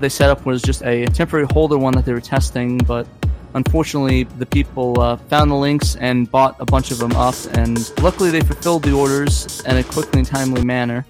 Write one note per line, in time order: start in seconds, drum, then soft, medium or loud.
0.21 kick loud
0.64 kick loud
1.07 kick loud
1.50 kick loud
1.93 kick loud
2.36 kick loud
2.80 kick loud
3.23 kick loud
3.66 kick loud
4.09 kick loud
4.52 kick loud
4.95 kick loud
5.39 kick loud
5.82 kick loud
6.68 kick loud
6.68 closed hi-hat medium
6.79 cross-stick soft
6.79 closed hi-hat medium
6.90 open hi-hat loud
7.00 cross-stick medium
7.00 closed hi-hat medium
7.11 kick loud
7.11 snare loud
7.11 closed hi-hat medium
7.22 open hi-hat medium
7.33 cross-stick soft
7.33 open hi-hat loud
7.44 closed hi-hat medium
7.54 kick loud
7.54 cross-stick soft
7.54 closed hi-hat medium
7.65 closed hi-hat medium
7.76 cross-stick medium
7.76 open hi-hat loud
7.87 closed hi-hat medium
7.98 kick loud
7.98 snare loud
7.98 closed hi-hat medium
8.08 cross-stick soft
8.08 closed hi-hat medium
8.19 open hi-hat loud
8.30 cross-stick soft
8.30 closed hi-hat medium
8.41 kick loud
8.41 closed hi-hat medium
8.52 cross-stick medium
8.52 closed hi-hat medium
8.62 open hi-hat loud
8.73 closed hi-hat medium
8.84 kick loud
8.84 cross-stick soft
8.84 snare loud
8.84 closed hi-hat medium
8.95 open hi-hat medium
9.06 open hi-hat loud
9.16 closed hi-hat medium
9.27 kick loud
9.27 cross-stick medium
9.27 closed hi-hat medium
9.38 closed hi-hat medium
9.49 open hi-hat loud
9.59 cross-stick soft
9.59 closed hi-hat medium
9.70 kick loud
9.70 snare loud
9.70 closed hi-hat medium
9.81 cross-stick soft
9.81 closed hi-hat medium
9.92 open hi-hat loud
10.03 cross-stick medium
10.03 closed hi-hat medium
10.13 kick loud
10.13 closed hi-hat medium
10.24 closed hi-hat medium
10.35 cross-stick soft
10.35 open hi-hat loud
10.46 closed hi-hat medium
10.57 kick loud
10.57 cross-stick soft
10.57 snare loud
10.57 closed hi-hat medium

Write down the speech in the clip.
they set up was just a temporary holder one that they were testing, but unfortunately the people uh, found the links and bought a bunch of them up and luckily they fulfilled the orders in a quickly and timely manner.